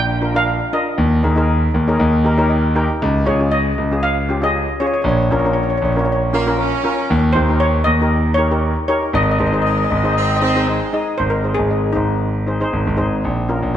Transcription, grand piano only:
0.00 0.56 A#1 medium
0.98 1.19 D#2 loud
1.24 1.66 D#2 medium
1.74 1.95 D#2 medium
2.00 2.85 D#2 loud
3.02 3.23 C#2 loud
3.27 3.70 C#2 medium
3.78 4.64 C#2 medium
5.04 5.26 A#1 loud
5.31 5.74 A#1 medium
5.82 6.68 A#1 medium
7.10 7.32 D#2 loud
7.36 7.78 D#2 loud
7.86 8.72 D#2 medium
9.13 9.35 G#1 loud
9.40 9.83 G#1 medium
9.91 10.77 G#1 medium
11.19 11.52 G#1 medium
11.59 11.90 G#1 medium
11.96 12.60 G#1 medium
12.73 12.84 G#1 medium
12.87 12.96 G#1 medium
12.99 13.20 G#1 medium
13.24 13.57 A#1 medium
13.63 13.76 A#1 medium

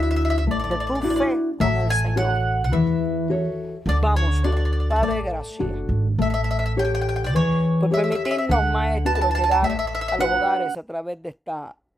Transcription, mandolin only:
0.03 0.08 E5 medium
0.11 0.15 E5 medium
0.16 0.22 E5 medium
0.25 0.29 E5 medium
0.30 0.36 E5 medium
0.38 0.44 E5 medium
0.51 0.56 D5 medium
0.60 0.63 D5 medium
0.64 0.70 D5 soft
0.71 0.77 D5 soft
0.80 0.86 D5 medium
0.87 0.92 D5 soft
0.95 1.00 D5 soft
1.02 1.07 D5 soft
1.10 1.15 D5 medium
1.16 1.22 D5 medium
1.61 1.87 E5 medium
1.90 2.15 G#5 loud
2.17 2.63 F#5 medium
2.64 2.72 F#5 medium
2.73 3.82 E5 medium
3.89 3.96 D5 medium
4.16 4.42 C#5 medium
4.44 4.51 D5 medium
4.52 4.56 D5 soft
4.57 4.64 D5 soft
4.65 4.71 D5 soft
4.73 4.79 D5 soft
4.80 4.87 D5 soft
4.90 4.95 D5 soft
4.96 5.02 D5 soft
5.03 5.10 D5 soft
5.11 5.18 D5 soft
6.22 6.27 E5 medium
6.30 6.33 E5 soft
6.30 6.40 E5 medium
6.44 6.50 E5 medium
6.51 6.56 E5 medium
6.59 6.64 E5 medium
6.66 6.71 E5 medium
6.79 6.83 G5 medium
6.85 6.91 G5 medium
6.95 7.00 G5 medium
7.02 7.07 G5 medium
7.09 7.14 G5 medium
7.16 7.22 G5 soft
7.24 7.34 D5 medium
7.24 7.30 G5 medium
7.36 7.88 C#5 medium
7.94 8.00 E5 medium
8.04 8.09 E5 medium
8.12 8.14 E5 medium
8.12 8.22 E5 medium
8.25 8.30 E5 medium
8.31 8.37 E5 medium
8.38 8.44 E5 medium
8.51 9.03 F#5 medium
9.06 9.13 A5 medium
9.15 9.20 A5 medium
9.22 9.28 A5 medium
9.31 9.34 A5 medium
9.35 9.42 A5 medium
9.44 9.50 A5 medium
9.51 9.58 A5 medium
9.64 9.68 E5 medium
9.70 9.77 E5 medium
9.79 9.85 E5 medium
9.87 9.93 E5 medium
9.95 10.00 E5 medium
10.01 10.07 E5 medium
10.08 10.15 E5 medium
10.20 10.73 F#5 loud

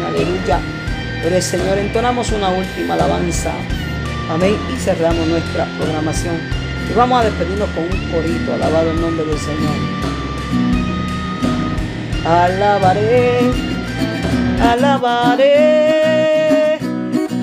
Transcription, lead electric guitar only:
0.00 0.18 D#5 medium
0.18 0.90 F5 loud
0.87 2.28 G5 loud
2.29 3.66 G5 loud
3.70 4.05 F5 loud
4.06 4.72 D5 medium
5.12 5.84 F5 loud
5.81 6.54 G5 loud
6.52 7.91 F5 loud
7.92 8.89 F5 loud
8.89 9.32 D#5 loud
9.33 9.68 D5 medium
9.69 10.69 D5 medium
10.73 11.74 D#5 medium
12.14 12.49 F5 loud
12.49 13.14 G5 loud
13.19 13.51 D#5 medium
13.54 13.89 F5 medium
13.87 14.53 G5 loud
14.59 14.74 A5 loud

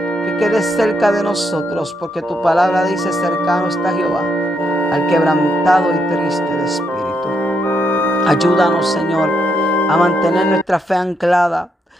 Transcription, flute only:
0.00 0.44 A#5 soft
0.54 1.00 A#5 soft
0.98 1.41 D6 medium
1.39 1.81 F6 medium
1.80 2.20 D6 medium
2.21 3.00 A#5 medium
2.99 3.78 D6 medium
3.77 4.29 C6 medium
4.56 5.75 A#5 medium
5.73 6.12 A5 medium
6.10 6.81 A#5 medium
6.80 6.90 D6 medium
6.88 7.65 C6 medium
7.63 8.38 D#6 medium
8.39 8.78 D6 medium
8.77 8.99 C6 medium
8.97 9.17 A#5 medium
9.15 10.30 C6 loud
10.30 10.62 A#5 loud

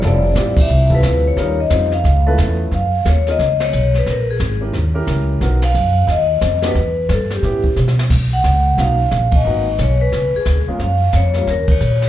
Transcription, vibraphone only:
0.08 0.62 D5 medium
0.61 0.94 E5 loud
0.95 1.24 B4 medium
1.28 1.61 C#5 medium
1.60 1.91 D#5 medium
1.94 2.36 F5 medium
2.27 2.58 A4 medium
2.74 3.04 F5 loud
3.09 3.29 C#5 medium
3.31 3.63 D#5 loud
3.65 3.97 C#5 medium
3.98 4.02 B4 medium
4.10 4.28 A#4 medium
4.31 4.61 G#4 medium
5.64 6.11 F5 loud
6.11 6.66 D#5 medium
6.67 7.13 B4 medium
7.13 7.31 A4 medium
7.34 7.76 G4 medium
8.33 8.80 F#5 loud
8.79 9.35 F5 loud
9.35 9.77 D#5 medium
9.81 10.00 C#5 medium
10.01 10.36 B4 medium
10.36 10.67 G#4 medium
10.82 11.16 F5 medium
11.16 11.37 C#5 medium
11.38 11.48 C#5 medium
11.51 11.69 A#4 medium
11.72 12.06 C#5 medium

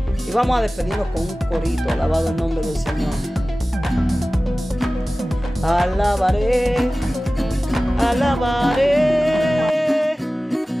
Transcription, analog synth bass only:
0.07 0.15 C2 loud
0.43 0.52 E2 loud
0.80 0.88 E1 loud
1.16 1.25 E1 medium
1.65 1.96 B1 loud
2.02 2.32 E2 loud
2.38 2.47 E2 loud
2.75 2.83 E1 loud
3.12 3.20 E1 medium
3.60 3.91 B1 loud
3.97 4.27 E2 loud
4.33 4.42 B1 loud
4.70 4.78 F#1 loud
5.07 5.15 F#1 medium
5.55 5.86 F#1 loud
5.92 6.23 B1 medium
6.29 6.37 C2 medium
6.66 6.74 G1 loud
7.02 7.10 G1 medium
7.51 7.81 G1 loud
7.88 8.18 C2 medium
8.24 9.70 E2 medium

